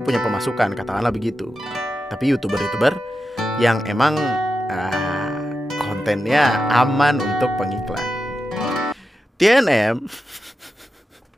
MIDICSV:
0, 0, Header, 1, 2, 480
1, 0, Start_track
1, 0, Tempo, 778210
1, 582, Tempo, 807537
1, 1552, Time_signature, 4, 2, 24, 8
1, 2502, Tempo, 757576
1, 5511, End_track
2, 0, Start_track
2, 0, Title_t, "Guzheng"
2, 0, Program_c, 0, 107
2, 0, Note_on_c, 0, 47, 59
2, 0, Note_on_c, 0, 74, 66
2, 49, Note_on_c, 0, 71, 59
2, 89, Note_on_c, 0, 69, 78
2, 715, Note_off_c, 0, 74, 0
2, 947, Note_on_c, 0, 86, 32
2, 969, Note_on_c, 0, 83, 35
2, 988, Note_on_c, 0, 81, 36
2, 1007, Note_on_c, 0, 78, 37
2, 1035, Note_on_c, 0, 76, 40
2, 1058, Note_off_c, 0, 47, 0
2, 1060, Note_on_c, 0, 74, 70
2, 1284, Note_off_c, 0, 71, 0
2, 1411, Note_off_c, 0, 69, 0
2, 1499, Note_off_c, 0, 74, 0
2, 1502, Note_on_c, 0, 74, 53
2, 1547, Note_on_c, 0, 71, 81
2, 1671, Note_off_c, 0, 86, 0
2, 1771, Note_off_c, 0, 83, 0
2, 1849, Note_off_c, 0, 81, 0
2, 1960, Note_off_c, 0, 78, 0
2, 2027, Note_on_c, 0, 45, 53
2, 2033, Note_on_c, 0, 69, 81
2, 2058, Note_off_c, 0, 76, 0
2, 2498, Note_on_c, 0, 66, 79
2, 2606, Note_off_c, 0, 74, 0
2, 2780, Note_off_c, 0, 71, 0
2, 2976, Note_on_c, 0, 74, 83
2, 2979, Note_on_c, 0, 50, 55
2, 2982, Note_off_c, 0, 45, 0
2, 3393, Note_off_c, 0, 69, 0
2, 3469, Note_on_c, 0, 71, 81
2, 3840, Note_on_c, 0, 57, 37
2, 3859, Note_on_c, 0, 59, 41
2, 3881, Note_on_c, 0, 62, 48
2, 3897, Note_on_c, 0, 64, 52
2, 3914, Note_off_c, 0, 66, 0
2, 3917, Note_on_c, 0, 66, 57
2, 3938, Note_on_c, 0, 45, 59
2, 3944, Note_on_c, 0, 69, 85
2, 4146, Note_off_c, 0, 74, 0
2, 4415, Note_off_c, 0, 66, 0
2, 4418, Note_on_c, 0, 66, 80
2, 4419, Note_off_c, 0, 50, 0
2, 4765, Note_off_c, 0, 71, 0
2, 4906, Note_on_c, 0, 71, 88
2, 5251, Note_on_c, 0, 54, 37
2, 5280, Note_off_c, 0, 57, 0
2, 5283, Note_on_c, 0, 57, 43
2, 5307, Note_off_c, 0, 59, 0
2, 5309, Note_on_c, 0, 59, 49
2, 5324, Note_off_c, 0, 62, 0
2, 5327, Note_on_c, 0, 62, 53
2, 5334, Note_off_c, 0, 69, 0
2, 5350, Note_off_c, 0, 64, 0
2, 5352, Note_on_c, 0, 64, 61
2, 5374, Note_off_c, 0, 66, 0
2, 5376, Note_off_c, 0, 45, 0
2, 5377, Note_on_c, 0, 66, 62
2, 5390, Note_off_c, 0, 54, 0
2, 5406, Note_on_c, 0, 69, 88
2, 5511, Note_off_c, 0, 57, 0
2, 5511, Note_off_c, 0, 59, 0
2, 5511, Note_off_c, 0, 62, 0
2, 5511, Note_off_c, 0, 64, 0
2, 5511, Note_off_c, 0, 66, 0
2, 5511, Note_off_c, 0, 69, 0
2, 5511, Note_off_c, 0, 71, 0
2, 5511, End_track
0, 0, End_of_file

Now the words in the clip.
punya pemasukan katakanlah begitu. Tapi youtuber-youtuber yang emang uh, kontennya aman untuk pengiklan. TNM